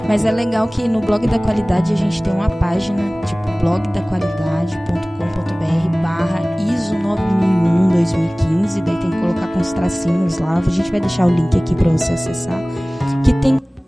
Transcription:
Already playing: A2 B3
0.04 E4
0.28 B4
0.53 E4
0.78 B3
1.02 E4
1.28 A2
1.52 B3
1.76 E3
2.00 E4
2.25 B4
2.49 E4
2.75 B3
2.98 E4
3.23 G#2
3.47 E4
3.72 D4
3.96 E4
4.21 D5
4.46 E4
4.72 D4
4.95 E4
5.20 G#2
5.46 D4
5.68 E3
5.93 E4
6.19 D5
6.43 E4
6.68 D4
6.92 E4
7.17 A2
7.42 E4
7.65 C#4
7.90 E4
8.14 C#5
8.39 E4
8.63 C#4
8.87 E4
9.12 A3
9.36 E4
9.59 C#4
9.84 E4
10.08 C#5
10.32 E4
10.55 C#4
10.79 E4
11.03 B2
11.29 G#4
11.52 E4
11.78 G#4
12.01 E5
12.26 G#4
12.51 E4
12.76 G#4
13.00 C#3
13.25 A4
13.49 E4

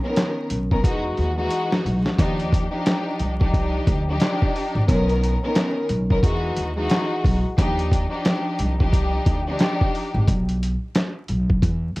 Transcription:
0.03 D#3 B3 C#4 A#4
0.16 snare, clap, closed hi-hat
0.50 B1, closed hi-hat
0.71 D#3 B3 C#4 A#4, kick
0.83 E2 E3 G#3 D#4 F#4, kick, closed hi-hat
1.17 D#2, closed hi-hat
1.36 E3 G#3 D#4 F#4
1.50 closed hi-hat
1.72 snare
1.86 B1, open hi-hat
2.06 snare
2.18 D#2 F3 D4 D#4 G4, kick, closed hi-hat
2.40 closed hi-hat
2.52 kick, closed hi-hat
2.71 F3 D4 D#4 G4
2.86 snare, clap, closed hi-hat
3.19 C2, closed hi-hat
3.40 F3 D4 D#4 G4, kick
3.53 kick, closed hi-hat
3.87 D2, kick, closed hi-hat
4.08 F3 D4 D#4 G4
4.20 snare, clap, closed hi-hat
4.42 kick
4.56 open hi-hat
4.75 G#1
4.87 B1 D#3 B3 C#4 A#4, kick, closed hi-hat
5.09 closed hi-hat
5.24 closed hi-hat
5.43 D#3 B3 C#4 A#4
5.55 snare, clap, closed hi-hat
5.89 B1, closed hi-hat
6.10 D#3 B3 C#4 A#4, kick
6.22 E2 E3 G#3 D#4 F#4, kick, closed hi-hat
6.57 D#2, closed hi-hat
6.76 E3 G#3 D#4 F#4
6.90 snare, clap, closed hi-hat
7.24 B1, kick, open hi-hat
7.58 D#2 F3 D4 D#4 G4, kick, closed hi-hat
7.79 closed hi-hat
7.92 kick, closed hi-hat
8.10 F3 D4 D#4 G4
8.25 snare, clap, closed hi-hat
8.59 C2, closed hi-hat
8.79 F3 D4 D#4 G4, kick
8.93 kick, closed hi-hat
9.26 D2, kick, closed hi-hat
9.47 F3 D4 D#4 G4
9.59 snare, clap, closed hi-hat
9.81 kick
9.95 open hi-hat
10.14 G#1
10.28 B1, kick, closed hi-hat
10.49 closed hi-hat
10.63 closed hi-hat
10.95 snare, clap, closed hi-hat
11.28 B1, closed hi-hat
11.50 kick
11.62 E2, kick, closed hi-hat
11.96 D#2, closed hi-hat

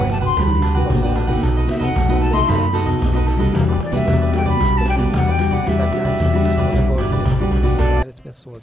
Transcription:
Already playing: G1 D3 B4 F#5
0.00 D4 F#4 G4 B4
0.09 A5, cajon slap
0.21 G4 B4 F#5, cajon bass
0.25 C6
0.36 D2 G3 D4 F#4 G4 B4 F#5 B5, cajon bass, cajon slap
0.51 muted cavaquinho stroke
0.62 D4 G4 B4 F#5, cajon slap
0.75 D4 F#4 G4 B4 F#5, cajon bass
0.90 A1 D3, cajon bass, cajon slap
1.03 D4 F#4 G4 B4 F#5
1.15 D4 G4 B4 F#5, cajon slap
1.27 A3 D#4 F#4 G4 B4 F#5, cajon bass
1.42 B1 B2 D#4 A4 B4 D#5, cajon bass, cajon slap
1.57 A4 B4 D#5
1.67 A3 D#4 F#4 E5, muted cavaquinho stroke, cajon slap
1.79 A4 B4 D#5 F#5, cajon bass
1.94 B1 F#3 D#4 A4 B4 D#5, cajon bass, cajon slap
2.08 A3 D#4 F#4 A4 B4 D#5
2.21 A5, cajon slap
2.33 A3 D#4 F#4 A4 B4 D#5 C6, cajon bass
2.47 F#2 B2 A3 D#4 F#4 A4 B4 D#5 B5, cajon bass, cajon slap
2.63 muted cavaquinho stroke
2.72 A3 D#4 F#4 A4 B4 D#5, cajon slap
2.86 A4 B4 D#5, cajon bass
2.99 B1 F#3, cajon bass, cajon slap
3.13 A3 D#4 F#4 B4 D#5
3.17 A4
3.26 D#4 A4 B4 D#5, cajon slap
3.37 G3 D4 F#4 A4 B4 D#5, cajon bass
3.52 E2 E3 E4 G4 B4, cajon bass, cajon slap
3.56 D5
3.68 G4 B4 D5
3.79 D5, muted cavaquinho stroke, cajon slap
3.91 G3 D4 F#4 G4 B4 D5 E5, cajon bass
4.05 E2 B2 E4 G4 B4, cajon bass, cajon slap
4.10 D5
4.21 G4 B4 D5
4.32 G3 D4 F#4, cajon slap
4.37 G5
4.45 G4 B4 D5 B5, cajon bass
4.59 B1 E3 G3 D4 E4 F#4 G4 B4 D5, cajon bass, cajon slap
4.75 A5, muted cavaquinho stroke
4.86 E4 G4 B4 D5 G5, cajon slap
4.98 G3 D4 F#4 G4 B4 D5, cajon bass
5.13 E2 B2 F#5, cajon bass, cajon slap
5.27 G4 B4 D5
5.31 G5
5.38 G3 D4 E4 F#4 G4 B4 D5, cajon slap
5.51 G4 B4 D5 F#5, cajon bass
5.66 E2 E3 G3 D4 E4 F#4 G4 B4 D5 E5, cajon bass, cajon slap
5.80 G4 B4 D5
5.91 G3 D4 F#4, muted cavaquinho stroke, cajon slap
6.05 G4 B4 D5, cajon bass
6.19 E2 B2 E4 G4 B4 D5, cajon bass, cajon slap
6.33 G3 D4 F#4 G4 B4 D5
6.45 cajon slap
6.57 G3 D4 F#4 G4 B4 D5, cajon bass
6.71 B1 E3 G3 D4 E4 F#4 G4 B4 D5, cajon bass, cajon slap
6.87 muted cavaquinho stroke
6.97 G1 G3 D4 E4 F#4 G4 B4 D5, cajon slap
7.10 G4 B4 D5, cajon bass
7.24 A1 B2, cajon bass, cajon slap
7.39 G3 D4 F#4 G4 B4 D5
7.51 B1 E4 G4 B4 D5, cajon slap
7.62 A3 D4 F#4 G4 B4 D5, cajon bass
7.78 B1 B2 D4 A4 B4 D5, cajon bass, cajon slap

